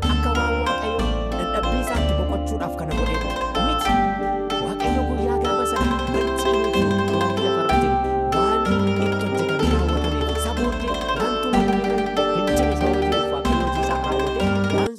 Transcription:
0.02 fm bass D2, nylon-string guitar D3, mandolin A4, riq
0.35 nylon-string guitar C4 D4 F4, mandolin A#4, riq
0.66 nylon-string guitar C4 D4 F4, mandolin C5, riq
0.98 fm bass A1, nylon-string guitar A3, mandolin D5, riq
1.31 nylon-string guitar C4 D4 F4, mandolin A4
1.62 fm bass A1, nylon-string guitar C4 D4 F4, mandolin C5
1.87 mandolin E5
1.94 fm bass D2, nylon-string guitar D3, mandolin D5, riq
2.28 nylon-string guitar C4 D4 F4
2.60 nylon-string guitar C4 D4 F4, riq
2.91 fm bass A1, nylon-string guitar A3, mandolin C5, riq
2.97 mandolin C5
3.06 mandolin C5
3.14 mandolin C5
3.21 nylon-string guitar C4 D4 F4 C5, mandolin C5
3.30 mandolin C5
3.36 mandolin C5
3.41 mandolin C5
3.55 fm bass A1, nylon-string guitar C4 D4 F4 F5, mandolin A4, riq
3.81 mandolin A4
3.85 fm bass G1, nylon-string guitar G3, mandolin G4
3.89 riq
4.19 nylon-string guitar D4 G4 A4, riq
4.50 nylon-string guitar D4 G4 A4, mandolin A4
4.80 nylon-string guitar D3, mandolin G4
4.84 fm bass D2, riq
5.17 nylon-string guitar D4 G4 A4, riq
5.45 mandolin A4
5.49 nylon-string guitar D4 G4 A4
5.76 fm bass C2, mandolin C5
5.81 nylon-string guitar C3, mandolin C5, riq
5.91 mandolin C5
5.99 mandolin C5
6.07 mandolin C5
6.13 nylon-string guitar C4 E4 G4, mandolin C5, riq
6.21 mandolin C5
6.27 mandolin C5
6.39 mandolin C5
6.44 nylon-string guitar C4 E4 G4, mandolin C5
6.53 mandolin C5
6.64 mandolin C5
6.73 fm bass G2, nylon-string guitar G3, mandolin C5, riq
6.82 mandolin C5
6.91 mandolin C5
6.98 mandolin C5
7.08 nylon-string guitar C4 E4 G4, mandolin C5, riq
7.13 mandolin C5
7.21 mandolin C5
7.30 mandolin C5
7.37 nylon-string guitar C4, mandolin A4
7.41 nylon-string guitar E4 G4
7.69 fm bass C2, nylon-string guitar C3, mandolin G4, riq
8.03 nylon-string guitar C4 D#4 G4, riq
8.32 nylon-string guitar C4 D#4 G4, mandolin A4
8.65 fm bass G2, nylon-string guitar G3, mandolin A#4, riq
8.71 mandolin A#4
8.79 mandolin A#4
8.87 mandolin A#4
8.96 nylon-string guitar C4 D#4 G4, mandolin A#4, riq
9.06 mandolin A#4
9.12 mandolin A#4
9.19 mandolin A#4
9.26 mandolin A#4
9.31 nylon-string guitar C4 D#4 G4, mandolin A#4
9.39 mandolin A#4
9.49 mandolin A#4
9.59 nylon-string guitar D3, mandolin A4, riq
9.64 fm bass D2, mandolin A4
9.71 mandolin A4
9.79 mandolin A4
9.88 mandolin A4
9.95 nylon-string guitar A3 D4 F#4, mandolin A4
10.04 mandolin A4
10.12 mandolin A4
10.21 mandolin A4
10.26 nylon-string guitar A3 D4 F#4, mandolin A4, riq
10.35 mandolin A4
10.46 mandolin A4
10.57 fm bass A1, nylon-string guitar A3, mandolin C5, riq
10.64 mandolin C5
10.72 mandolin C5
10.80 mandolin C5
10.88 nylon-string guitar A3 D4 F#4, mandolin C5, riq
10.94 mandolin C5
11.01 mandolin C5
11.08 mandolin C5
11.16 mandolin A4 A#4
11.22 nylon-string guitar A3 D4 F#4
11.53 fm bass G1, nylon-string guitar G3, mandolin G4, riq
11.60 mandolin G4
11.68 mandolin G4
11.73 mandolin G4
11.84 nylon-string guitar A#3 D4 G4, mandolin G4, riq
11.90 mandolin G4
11.98 mandolin G4
12.06 mandolin G4
12.17 nylon-string guitar D4 G4 D5, mandolin A4
12.47 fm bass D2, nylon-string guitar D3, mandolin G4, riq
12.59 mandolin G4
12.71 mandolin G4
12.81 nylon-string guitar A#3 D4 G4, mandolin G4, riq
12.86 mandolin G4
12.93 mandolin G4
13.02 mandolin G4
13.12 nylon-string guitar D4 G4 D5, mandolin A4
13.45 fm bass C2, nylon-string guitar C3, mandolin C5, riq
13.52 mandolin C5
13.60 mandolin C5
13.67 mandolin C5
13.75 nylon-string guitar C4 D#4 G4, mandolin C5, riq
13.83 mandolin C5
13.91 mandolin C5
13.95 mandolin C5
14.04 mandolin C5
14.09 nylon-string guitar C4 D#4 G4, mandolin C5
14.19 mandolin C5
14.27 mandolin C5
14.40 fm bass G2, nylon-string guitar G3, mandolin A#4, riq
14.47 mandolin A#4
14.55 mandolin A#4
14.64 mandolin A#4
14.70 nylon-string guitar C4 D#4 G4, mandolin A#4
14.75 mandolin A#4, riq

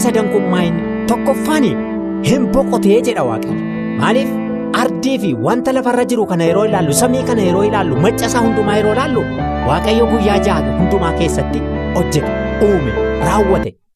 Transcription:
Already playing: grand piano D2 F#3 D4 A4, analog synth pad F#3 D4 A4, cello A3
0.11 cello B3, grand piano A4
0.35 grand piano D4
0.56 grand piano C2, analog synth pad G3 E4 A4, cello A3
0.82 grand piano A4
1.06 grand piano E4
1.30 grand piano G3
1.54 grand piano A4
1.77 grand piano E4
2.01 cello G3
2.26 grand piano A4
2.50 grand piano E4
2.75 grand piano G3
2.99 cello G3, grand piano A4
3.24 grand piano E4
3.48 grand piano A1, cello A3, analog synth pad C4 B4
3.74 grand piano B4
3.99 grand piano E4
4.24 grand piano C4
4.48 grand piano B4
4.73 grand piano E4
5.22 grand piano B4
5.48 grand piano E4
5.72 grand piano C4
5.97 grand piano B4
6.22 grand piano E4
6.46 double bass A1, grand piano A1 E5, analog synth pad A3 G4 C5, cello C4, synth pluck A4, viola A4
6.71 grand piano E2
6.96 grand piano C4, synth pluck E5
7.21 grand piano E4, synth pluck A4
7.47 grand piano G4 A5, synth pluck C5
7.71 grand piano E4, synth pluck C5
7.95 grand piano G4, synth pluck A4, viola C5
8.18 grand piano E4, synth pluck C5
8.42 grand piano C4 G5, synth pluck C5
8.66 grand piano E2, synth pluck A4
8.90 grand piano C4
9.14 grand piano E2, synth pluck C5
9.37 grand piano D2 F#5, double bass D2, cello A3, synth pluck D4, analog synth pad F#4 D5, viola D5
9.62 grand piano A2 A5
9.84 grand piano A3 G5, synth pluck A4
10.08 synth pluck D4, grand piano D4 F#5
10.32 grand piano F#4 E5, synth pluck F#4
10.56 grand piano D4, synth pluck F#4
10.78 synth pluck D4, grand piano F#4 F#5, viola B4
11.03 grand piano D4, synth pluck F#4
11.26 grand piano A3, synth pluck F#4, viola A4
11.51 grand piano A2, synth pluck D4
11.75 grand piano A3, viola B4
11.99 grand piano A2, synth pluck F#4
12.21 double bass C2, grand piano C2 E5, analog synth pad A3 G4 C5, synth pluck A4, viola C5
12.48 grand piano G2
12.71 grand piano A3, synth pluck E5
12.96 grand piano E4, synth pluck A4
13.21 grand piano G4 A5, synth pluck C5
13.45 grand piano E4, synth pluck C5

